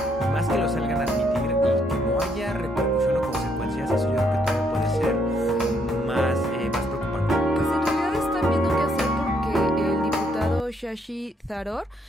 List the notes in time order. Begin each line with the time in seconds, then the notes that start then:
Already playing: C#2 A#2 G#3 C#4 F4 G#4 C5 C#5 G5
0.21 G#1 F4, cajon bass
0.39 cajon slap
0.47 A#1 A#2 C#4 F4 G#4 C5 F5, cajon bass
0.77 C#4 F5, cajon slap
0.96 cajon bass
1.06 C#2 G#3 D#5, cajon slap, tambourine
1.35 A#1 C#4 C#5, cajon bass
1.62 F2 G#3 C#4 F4 G#4 D#5, cajon slap
1.91 C#2 F4, cajon bass
2.20 C#4, cajon slap, tambourine
2.47 A#1 F4, cajon slap
2.67 cajon slap
2.76 C2 C3 D#4 G4 A#4 C5, cajon bass
3.04 D#4, cajon slap
3.23 cajon bass
3.33 A#1 A#3 G5, cajon slap, tambourine
3.61 C2 D#4, cajon slap
3.88 G1 A#3 D#4 G4 A#4 C5 D#5, cajon bass, cajon slap
4.17 G1 G4, cajon bass
4.46 D#4 D#5, cajon slap, tambourine
4.75 G#1 G4, cajon bass
4.92 A#4, cajon slap
5.02 A#1 A#2 C#4 F4 G#4 C5, cajon bass
5.31 C#4, cajon slap
5.49 cajon bass
5.60 C#2 G#3, cajon slap, tambourine
5.88 A#1 C#4, cajon bass
6.15 F2 G#3 C#4 F4 G#4 C5, cajon bass, cajon slap
6.44 F4, muted fingered electric bass stroke, cajon bass
6.62 C#2
6.73 C2 C#4, cajon slap, tambourine
7.01 A#1 F4, cajon slap
7.19 G#1
7.29 D#2 D#3 C#4 F4 G4 A#4, cajon bass
7.47 cajon slap
7.57 C#4 D#6, cajon slap
7.75 cajon slap
7.85 G4, cajon slap, tambourine
8.04 cajon slap
8.14 A#1 C#4, cajon bass
8.32 cajon slap
8.41 F2 A#3 C#4 F4 G4 A#4 C#6, cajon bass, cajon slap
8.70 D#2 C#4 F4 G4 A#4, cajon bass
8.87 G4, cajon slap
8.98 C#2 A#3, cajon slap, tambourine
9.03 C#6
9.15 cajon slap
9.26 C#2 G4, cajon slap
9.43 cajon slap
9.49 A#5
9.53 D#2 D#3 C#4 F4 G4 A#4, cajon bass
9.72 cajon slap
9.83 C#4, cajon slap
10.00 cajon slap
10.12 G4, cajon slap, tambourine
10.30 cajon slap
10.41 F2 C#4, cajon bass